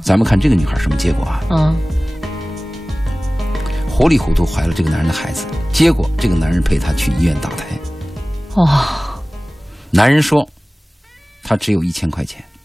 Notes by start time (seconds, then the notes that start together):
0.25 G#1 G#3, kick, closed hi-hat, shaker
0.43 closed hi-hat, shaker
0.58 G#1, mid tom, shaker
0.76 closed hi-hat, shaker
0.91 C#4, cross-stick, closed hi-hat, shaker
1.08 C4, closed hi-hat
1.24 kick, shaker
1.41 G#1 G#3, closed hi-hat, mid tom, shaker
1.57 D#3, closed hi-hat, shaker
1.90 C#2, kick, shaker
2.08 closed hi-hat, shaker
2.23 G#3, cross-stick, closed hi-hat, mid tom, shaker
2.41 closed hi-hat
2.57 shaker
2.73 closed hi-hat, shaker
2.89 F#1 C#4, kick, closed hi-hat, shaker
3.06 C4, closed hi-hat, mid tom, shaker
3.21 F#1, shaker
3.39 G#3, closed hi-hat, shaker
3.55 D#3, cross-stick, closed hi-hat, shaker
3.72 closed hi-hat
3.88 kick, mid tom, shaker
4.05 F#1, closed hi-hat, shaker
4.20 G#3, kick, closed hi-hat, shaker
4.53 A#1, kick, shaker
4.71 cross-stick, closed hi-hat, mid tom, shaker
4.86 C#4, cross-stick, closed hi-hat, shaker
5.04 C4, closed hi-hat
5.21 shaker
5.37 G#3, closed hi-hat, shaker
5.52 G#1 D#3, kick, closed hi-hat, mid tom, shaker
5.70 closed hi-hat, shaker
5.86 G#1, shaker
6.03 closed hi-hat, shaker
6.18 G#3, cross-stick, closed hi-hat, djembe slap, shaker
6.36 closed hi-hat, mid tom, djembe slap
6.51 kick, djembe tone, shaker
6.69 G#1, closed hi-hat, shaker
6.84 C#4, closed hi-hat, djembe tone, djembe bass, shaker
7.02 C4
7.17 C#2, kick, mid tom, djembe slap, shaker
7.35 G#3, closed hi-hat, shaker
7.50 D#3, cross-stick, closed hi-hat, shaker
7.68 closed hi-hat
7.83 djembe bass, shaker
8.01 closed hi-hat, mid tom, djembe slap, shaker
8.16 F#1 G#3, kick, closed hi-hat, shaker
8.34 closed hi-hat, shaker
8.49 F#1, shaker
8.66 closed hi-hat, djembe bass, shaker
8.82 C#4, cross-stick, closed hi-hat, mid tom, djembe slap, shaker
9.00 C4, closed hi-hat, djembe slap
9.15 kick, djembe tone, shaker
9.32 F#1 G#3, closed hi-hat, shaker
9.48 D#3, kick, closed hi-hat, shaker
9.66 mid tom
9.81 kick, djembe slap, djembe tone, shaker
9.99 cross-stick, closed hi-hat, shaker
10.14 G#3, cross-stick, closed hi-hat, shaker
10.32 A#1, closed hi-hat
10.47 C#2, mid tom, shaker
10.64 A#1, closed hi-hat, djembe slap, djembe bass, shaker